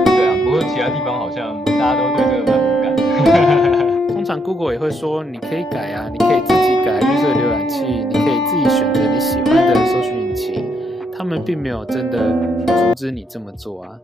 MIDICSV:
0, 0, Header, 1, 2, 480
1, 0, Start_track
1, 0, Tempo, 808625
1, 31, Time_signature, 4, 2, 24, 8
1, 7678, End_track
2, 0, Start_track
2, 0, Title_t, "Steel-string acoustic guitar"
2, 0, Program_c, 0, 25
2, 30, Note_on_c, 0, 38, 73
2, 37, Note_on_c, 0, 66, 116
2, 337, Note_off_c, 0, 66, 0
2, 360, Note_on_c, 0, 62, 85
2, 474, Note_off_c, 0, 38, 0
2, 518, Note_on_c, 0, 50, 56
2, 958, Note_off_c, 0, 50, 0
2, 980, Note_off_c, 0, 62, 0
2, 987, Note_on_c, 0, 45, 66
2, 989, Note_on_c, 0, 62, 92
2, 1293, Note_on_c, 0, 60, 74
2, 1388, Note_off_c, 0, 60, 0
2, 1432, Note_off_c, 0, 45, 0
2, 1465, Note_on_c, 0, 60, 83
2, 1473, Note_on_c, 0, 50, 66
2, 1759, Note_off_c, 0, 62, 0
2, 1766, Note_on_c, 0, 62, 80
2, 1915, Note_off_c, 0, 50, 0
2, 1931, Note_off_c, 0, 62, 0
2, 1933, Note_on_c, 0, 65, 108
2, 1946, Note_off_c, 0, 60, 0
2, 1950, Note_on_c, 0, 43, 88
2, 2393, Note_off_c, 0, 43, 0
2, 2426, Note_on_c, 0, 50, 67
2, 2871, Note_off_c, 0, 50, 0
2, 2910, Note_on_c, 0, 50, 67
2, 3220, Note_on_c, 0, 62, 54
2, 3353, Note_off_c, 0, 50, 0
2, 3392, Note_on_c, 0, 50, 66
2, 3673, Note_off_c, 0, 65, 0
2, 3680, Note_on_c, 0, 65, 109
2, 3775, Note_off_c, 0, 65, 0
2, 3834, Note_off_c, 0, 50, 0
2, 3855, Note_on_c, 0, 66, 120
2, 3879, Note_on_c, 0, 38, 90
2, 4160, Note_off_c, 0, 66, 0
2, 4163, Note_off_c, 0, 62, 0
2, 4163, Note_on_c, 0, 62, 95
2, 4318, Note_off_c, 0, 38, 0
2, 4362, Note_on_c, 0, 50, 66
2, 4644, Note_off_c, 0, 62, 0
2, 4644, Note_on_c, 0, 60, 95
2, 4799, Note_off_c, 0, 50, 0
2, 4823, Note_off_c, 0, 60, 0
2, 4833, Note_on_c, 0, 62, 89
2, 4842, Note_on_c, 0, 45, 70
2, 5134, Note_on_c, 0, 60, 80
2, 5279, Note_off_c, 0, 45, 0
2, 5302, Note_off_c, 0, 62, 0
2, 5309, Note_on_c, 0, 62, 83
2, 5314, Note_on_c, 0, 50, 64
2, 5611, Note_off_c, 0, 62, 0
2, 5613, Note_on_c, 0, 65, 90
2, 5755, Note_off_c, 0, 50, 0
2, 5785, Note_off_c, 0, 65, 0
2, 5787, Note_on_c, 0, 66, 100
2, 5789, Note_off_c, 0, 60, 0
2, 5797, Note_on_c, 0, 38, 82
2, 6237, Note_off_c, 0, 38, 0
2, 6270, Note_on_c, 0, 50, 62
2, 6714, Note_off_c, 0, 50, 0
2, 6746, Note_on_c, 0, 45, 61
2, 7056, Note_on_c, 0, 60, 46
2, 7192, Note_off_c, 0, 45, 0
2, 7226, Note_on_c, 0, 40, 62
2, 7522, Note_off_c, 0, 66, 0
2, 7525, Note_on_c, 0, 65, 102
2, 7529, Note_off_c, 0, 40, 0
2, 7531, Note_on_c, 0, 42, 62
2, 7678, Note_off_c, 0, 42, 0
2, 7678, Note_off_c, 0, 60, 0
2, 7678, Note_off_c, 0, 65, 0
2, 7678, End_track
0, 0, End_of_file